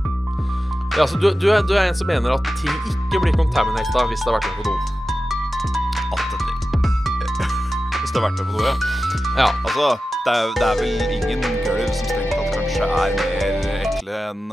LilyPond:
<<
  \new Staff \with { instrumentName = "Synth bell" } { \time 4/4 \key e \minor \tempo 4 = 137 d'''8 c'''8 d'''8 c'''8 d'''8 e'''4 d'''8 | fis'''8 e'''8 d'''8 d'''8 c'''4 b''4 | b''8 a''8 b''8 a''8 b''8 c'''4 b''8 | d'''8 c'''8 b''8 b''8 c'''8 d'''4 e'''8 |
d'''8 c'''8 d'''8 c'''8 d'''8 e'''4 d'''8 | fis'''8 e'''8 d'''8 d'''8 c'''4 b''4 | b'8 a'8 b'8 a'8 b'8 c''4 b'8 | d''8 c''8 b'8 b'8 c''8 d''4 e''8 | }
  \new Staff \with { instrumentName = "String section" } { \time 4/4 \key e \minor r1 | r1 | r1 | r1 |
r1 | r1 | <e d' g'>1~ | <e d' g'>1 | }
  \new Staff \with { instrumentName = "808-style bass" } { \clef bass \time 4/4 \key e \minor b,,8. b,,4~ b,,16 d,8 fis,4 b,,8~ | b,,8 fis,16 b,,4.~ b,,16 b,,8 b,,8. b,16 | e,,8. e,,4.~ e,,16 g,,8. d,,16 e,,8 | g,,16. e,,16. b,,4.~ b,,16 e,,8 e,,8. g,,16 |
b,,8. b,,4~ b,,16 d,8 fis,4 b,,8~ | b,,8 fis,16 b,,4~ b,,16 r2 | e,,4 e,,8 e,,4. e,,4 | e,,4 e,,8 e,,4 e,,8 e,,8. g,,16 | }
  \new DrumStaff \with { instrumentName = "Drums" } \drummode { \time 4/4 r4 r4 hc4 r4 | r4 r8 hc8 hc4 r16 bd16 bd8 | \tuplet 3/2 { hh16 r16 r16 hh16 hh16 hh16 } hh8 hh8 <hc hh>8 hh8 hh8 hh8 | \tuplet 3/2 { hh16 r16 r16 hh16 hh16 hh16 } hh8 <hc hh>8 <hc hh>8 hh8 hh16 bd16 <hho bd>8 |
\tuplet 3/2 { hh16 r16 r16 hh16 hh16 hh16 } hh8 hh8 <hc hh>8 hh8 hh8 hh8 | \tuplet 3/2 { hh16 r16 r16 hh16 hh16 hh16 } hh8 <hc hh>8 <hc hh>8 hh8 hh8 hho8 | <cymc hh>8 hh8 hh8 hh8 <hc hh>8 hh8 hh32 hh32 hh32 hh32 hh8 | hh8 hh8 hh8 hho8 <hc hh>8 hh8 \tuplet 3/2 { hh16 r16 r16 hh16 hh16 r16 } | }
>>